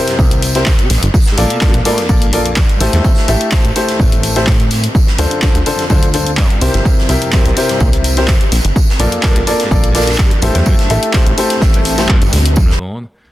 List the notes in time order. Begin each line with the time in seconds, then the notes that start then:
Already playing: C3 E4 G4 A#4 C5 E5 A#5
0.08 snare, closed hi-hat
0.19 C2, kick, tambourine
0.31 closed hi-hat
0.42 open hi-hat, tambourine
0.54 C3 E4 G4 A#4 C5, snare, closed hi-hat
0.66 kick, snare, clap, tambourine
0.79 closed hi-hat
0.90 A#1, snare, open hi-hat, tambourine
1.03 G1, closed hi-hat
1.14 D4, kick, tambourine
1.26 snare
1.32 A#4
1.37 A#1 A#3 F4 A4 A#4 D5, open hi-hat, tambourine
1.50 F5, closed hi-hat
1.61 A#3 F4 A4 A#4, kick, snare, clap, tambourine
1.74 A#1, closed hi-hat
1.85 A#3 F4 A4 A#4 D5, open hi-hat, tambourine
1.89 A5
1.98 snare, closed hi-hat
2.09 A#1 A#3 F4 A4 A#4 D5, kick, tambourine
2.22 closed hi-hat
2.33 A#3 F4 A4 A#4 D5, open hi-hat, tambourine
2.46 closed hi-hat
2.56 kick, snare, clap, tambourine
2.69 closed hi-hat
2.81 A1 A3 C4 E4 G4 A4 C5, open hi-hat, tambourine
2.93 E2, snare, closed hi-hat
3.00 G4
3.04 kick, tambourine
3.17 snare
3.28 A1 A3 E4 G4 A4 E5, open hi-hat, tambourine
3.41 closed hi-hat
3.51 C5, kick, snare, clap, tambourine
3.65 A1, closed hi-hat
3.76 A3 E4 G4 A4 C5, open hi-hat, tambourine
3.88 snare, closed hi-hat
4.00 A1, kick, tambourine
4.12 closed hi-hat
4.23 open hi-hat, tambourine
4.36 A3 E4 G4 A4 C5, snare, closed hi-hat
4.47 A2, kick, snare, clap, tambourine
4.60 closed hi-hat
4.71 snare, open hi-hat, tambourine
4.84 closed hi-hat
4.95 kick, tambourine
5.03 F4
5.07 snare
5.18 D2 D3 D4 F4 A4 C5, open hi-hat, tambourine
5.31 closed hi-hat
5.37 D5
5.42 D3 D4 F4 A4 C5, kick, snare, clap, tambourine
5.55 D2, closed hi-hat
5.66 D3 D4 F4 A4 C5, open hi-hat, tambourine
5.79 snare, closed hi-hat
5.90 D2 D3 D4 F4 A4 C5, kick, tambourine
6.03 closed hi-hat
6.14 D3 D4 F4 A4 C5, open hi-hat, tambourine
6.26 closed hi-hat
6.37 kick, snare, clap, tambourine
6.50 closed hi-hat
6.61 C2 C3 E4 G4 A#4 C5, open hi-hat, tambourine
6.72 G1 E5, snare, closed hi-hat
6.77 A#5
6.85 kick, tambourine
6.95 G4, snare
7.09 C2 C3 E4 G4 A#4 E5, open hi-hat, tambourine
7.22 closed hi-hat
7.32 C3 E4 G4 A#4 C5, kick, snare, clap, tambourine
7.46 C2, closed hi-hat
7.57 C3 E4 G4 A#4 C5, open hi-hat, tambourine
7.69 snare, closed hi-hat
7.80 C2, kick, tambourine
7.93 closed hi-hat
8.04 open hi-hat, tambourine
8.17 C3 E4 G4 A#4 C5, snare, closed hi-hat
8.27 kick, snare, clap, tambourine
8.41 closed hi-hat
8.52 A#1, snare, open hi-hat, tambourine
8.65 G1, closed hi-hat
8.76 D4, kick, tambourine
8.89 snare
8.98 A#1 A#3 F4 A4 A#4 D5 A5, open hi-hat, tambourine
9.09 A#4, closed hi-hat
9.13 F5
9.23 A#3 F4 A4 A#4 D5, kick, snare, clap, tambourine
9.36 A#1, closed hi-hat
9.47 A#3 F4 A4 A#4 D5, open hi-hat, tambourine
9.60 snare, closed hi-hat
9.71 A#1 A#3 F4 A4 A#4 D5, kick, tambourine
9.84 closed hi-hat
9.95 A#3 F4 A4 A#4 D5, snare, open hi-hat, tambourine
10.01 snare, tambourine
10.07 snare, closed hi-hat, tambourine
10.13 snare, tambourine
10.18 kick, snare, clap
10.31 closed hi-hat
10.42 A1 A3 C4 E4 G4 A4 C5, open hi-hat, tambourine
10.49 G4
10.55 E2, snare, closed hi-hat
10.65 E5, kick, tambourine
10.79 snare, closed hi-hat
10.90 A1 A3 E4 G4 A4 E5, open hi-hat, tambourine
11.03 closed hi-hat
11.13 A3 E4 G4 A4 C5, kick, snare, clap, tambourine
11.27 A1, closed hi-hat
11.38 A3 E4 G4 A4 C5, open hi-hat, tambourine
11.50 snare, closed hi-hat
11.61 A1, kick, snare, tambourine
11.74 closed hi-hat
11.85 open hi-hat, tambourine
11.98 A3 E4 G4 A4 C5, snare, closed hi-hat, tambourine
12.09 kick, clap
12.21 G1, closed hi-hat, tambourine
12.33 D2, snare, open hi-hat, tambourine
12.46 closed hi-hat
12.56 kick, tambourine
12.70 snare